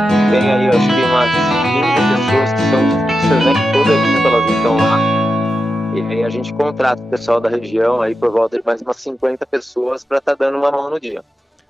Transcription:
Already playing: E2 G#3
0.09 D3 G#3 B3 E4
0.28 B3 E4
0.41 B2
0.72 D3 G#3 B3 E4
0.89 B3 E4
1.03 E2
1.21 E4
1.33 D3 G#3 B3 E4
1.51 B3 D4 E4
1.64 B2 B3
1.83 C#4
1.96 D3 G#3 B3 D4 E4
2.15 B3 E4
2.28 A2 A3
2.58 E3 A3 C#4 E4
2.77 C#4 E4
2.91 E2
3.09 A4
3.22 E3 A3 C#4 E4
3.41 C#4 E4 B4
3.54 A2 C#5
3.73 B4
3.84 E3 A3 C#4 E4 C#5
4.02 C#4 E4 C#5
4.16 E2
4.47 E3 A3 C#4 E4
4.66 C#4 E4
4.79 A2 E3 A3 C#4 E4 C#5

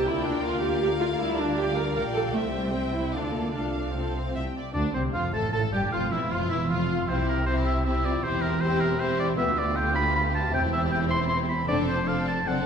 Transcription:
0.04 D2 D3 A#3 E4 F4 A#4 D5 G5
0.23 D4
0.41 A#3 F4 F5
0.60 G4
0.80 A3 G4 A#4 D5
1.00 F4
1.18 D2 D3 G3 E4 F4
1.38 D4
1.57 G3 F4 G4 D5 F5
1.76 A#4
1.96 A#1 A#2 G3 F4 A#4 D5 G5
2.14 A4
2.33 C2 C3 G3 A3 E4 C5 E5 G5
2.54 G3
2.73 G3 C4 E4 E5
2.94 E4
3.12 D2 D3 A3 D4 F4 A4 D5 F5
3.33 A#3
3.52 C2 C3 A3 D4 F4 A4 F5
3.94 A3 C4 F4 A4
4.15 C5
4.34 C2 C3 G3 E4 E5 G5
4.56 D5
4.74 D2 D3 D4 D5
4.94 C2 C3 C4 C5
5.13 F1 F2 F3 F4 F5
5.33 A1 A2 A3 A4 A5
5.52 A1 A2 A3 A4 A5
5.72 G1 G2 G3 G4 G5
5.92 F1 F2 F3 F4 F5
6.11 E1 E2 E3 E4 E5
6.31 F1 F2 F3 F4 F5
6.50 E1 E2 E3 E4 E5
6.69 F1 F2 F3 F4 F5
7.09 C2 C3 C4 E4 G4 C5
7.28 A#4
7.46 C4 E4 G4 C5
7.65 E5
7.86 C4 E4 G4 E5
8.05 F4 D5
8.23 E1 E2 C4 E4 G4 C5
8.42 A#4
8.61 C4 E4 G4 C5
8.80 A#4
8.99 C4 E4 G4 C5
9.19 D5
9.37 D2 B3 F4 G4 E5
9.58 D5
9.76 G5
9.95 B5
10.15 B5
10.35 A5
10.52 E1 E2 C4 E4 G5
10.73 E5
10.92 G5
11.10 C6
11.29 C6
11.49 B5
11.68 F1 F2 C4 D4 A4 D5
11.88 C5
12.07 C4 D4 A4 F5
12.28 A5
12.47 F#1 F#2 C4 D4 A4 F#5

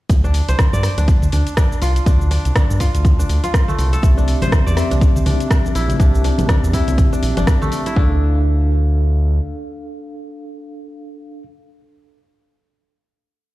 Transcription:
0.10 D2, kick, closed hi-hat, shaker
0.24 D4, shaker
0.34 open hi-hat, shaker
0.48 C2 C5, closed hi-hat, shaker
0.59 kick, cross-stick, closed hi-hat, mid tom, shaker
0.73 G2 D5, shaker
0.83 cross-stick, open hi-hat, shaker
0.98 D2 D4, closed hi-hat, shaker
1.08 kick, closed hi-hat, shaker
1.22 mid tom, shaker
1.32 D2 D4, open hi-hat, shaker
1.47 closed hi-hat, shaker
1.57 D4, kick, cross-stick, closed hi-hat, shaker
1.72 shaker
1.82 C2 F4, open hi-hat, shaker
1.96 closed hi-hat, shaker
2.06 D2 D4, kick, closed hi-hat, shaker
2.21 shaker
2.31 D4, open hi-hat, shaker
2.45 C2, closed hi-hat, shaker
2.55 D4, kick, cross-stick, closed hi-hat, mid tom, shaker
2.70 G2, shaker
2.80 F4, kick, open hi-hat, shaker
2.94 D2, closed hi-hat, shaker
3.05 kick, closed hi-hat, mid tom, shaker
3.19 D4, shaker
3.29 D2, open hi-hat, shaker
3.44 F4, closed hi-hat, shaker
3.54 kick, cross-stick, closed hi-hat, shaker
3.68 A3, mid tom, shaker
3.78 C2, open hi-hat, shaker
3.93 A4, closed hi-hat, shaker
4.02 C2 C4 G4 E5, kick, closed hi-hat, muted conga, shaker
4.17 D4, shaker
4.28 open hi-hat, shaker
4.42 A#1 C5, closed hi-hat, muted conga, high conga, low conga, shaker
4.52 kick, cross-stick, closed hi-hat, mid tom, shaker
4.66 E2 D5, shaker
4.77 C4 G4 E5, cross-stick, open hi-hat, high conga, shaker
4.91 C2 D4, closed hi-hat, muted conga, low conga, shaker
5.01 kick, closed hi-hat, shaker
5.16 mid tom, shaker
5.26 C2 D4, open hi-hat, muted conga, high conga, low conga, shaker
5.40 closed hi-hat, shaker
5.51 D4, kick, cross-stick, closed hi-hat, shaker
5.65 muted conga, high conga, shaker
5.75 A#1 E4, open hi-hat, shaker
5.89 closed hi-hat, low conga, shaker
6.00 C2 C4 D4 G4 E5, kick, closed hi-hat, muted conga, shaker
6.15 shaker
6.24 D4, open hi-hat, shaker
6.38 A#1, closed hi-hat, muted conga, high conga, low conga, shaker
6.49 D4, kick, cross-stick, closed hi-hat, mid tom, shaker
6.63 E2, shaker
6.73 C4 E4 G4 E5, kick, open hi-hat, shaker
6.88 C2, closed hi-hat, muted conga, low conga, shaker
6.98 A#1, kick, closed hi-hat, mid tom, shaker
7.13 D4, shaker
7.23 A#1, open hi-hat, muted conga, high conga, shaker
7.37 G1 D4, closed hi-hat, high conga, shaker
7.47 kick, cross-stick, closed hi-hat, shaker
7.62 A3, mid tom, muted conga, shaker
7.72 open hi-hat, shaker
7.86 E4, closed hi-hat, shaker
7.96 D2 D4 A4 F5, kick

